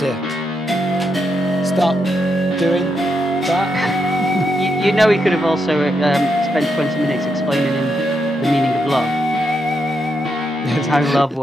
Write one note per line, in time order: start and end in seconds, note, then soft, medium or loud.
0.00 0.22 D#3 medium
0.00 0.23 A#3 medium
0.00 0.23 D#4 medium
0.23 0.66 D#3 medium
0.23 0.70 A#3 medium
0.23 0.73 D#4 medium
0.68 1.14 F#2 medium
0.68 1.14 C#3 loud
0.68 1.15 F#3 loud
0.68 1.11 F5 loud
1.14 2.04 F#2 medium
1.14 2.04 C#3 loud
1.14 2.05 F#3 loud
1.14 2.06 D#5 loud
2.05 2.50 F#2 loud
2.05 2.50 C#3 loud
2.05 2.52 F#3 loud
2.05 2.98 C#5 loud
2.51 2.97 F#2 loud
2.51 2.96 C#3 loud
2.51 2.98 F#3 loud
2.96 3.42 F#2 medium
2.96 3.42 C#3 loud
2.96 3.44 F#3 loud
2.96 3.41 F5 loud
3.41 3.88 F#2 loud
3.41 3.88 C#3 medium
3.41 3.90 F#3 loud
3.41 5.66 F#5 loud
3.89 4.79 F#2 medium
3.89 4.79 C#3 medium
3.89 4.80 F#3 loud
4.80 5.25 F#2 loud
4.80 5.25 C#3 loud
4.80 5.26 F#3 loud
5.25 5.70 F#2 medium
5.25 5.70 C#3 medium
5.25 5.71 F#3 loud
5.70 9.20 F#2 loud
5.70 6.13 C#3 loud
5.70 6.16 F#3 loud
6.14 6.61 D#3 loud
6.14 6.62 A#3 loud
6.14 6.63 D#4 loud
6.14 6.62 F5 loud
6.60 7.51 D#3 medium
6.60 7.53 A#3 loud
6.60 7.54 D#4 loud
6.60 7.53 D#5 loud
7.51 7.97 D#3 loud
7.51 7.99 A#3 loud
7.51 7.99 D#4 loud
7.51 8.42 C#5 loud
7.98 8.43 D#3 medium
7.98 8.44 A#3 loud
7.98 8.45 D#4 loud
8.43 8.88 D#3 medium
8.43 8.89 A#3 medium
8.43 8.90 D#4 loud
8.43 8.90 F5 loud
8.89 9.33 D#3 medium
8.89 9.34 A#3 loud
8.89 9.35 D#4 loud
8.89 11.16 F#5 loud
9.34 10.24 D#3 medium
9.34 10.26 A#3 medium
9.34 10.27 D#4 loud
10.26 10.70 D#3 loud
10.26 10.71 A#3 loud
10.26 10.71 D#4 loud
10.71 11.15 D#3 medium
10.71 11.16 A#3 loud
10.71 11.17 D#4 loud
11.16 11.22 D#3 medium
11.16 11.22 A#3 medium
11.16 11.22 D#4 loud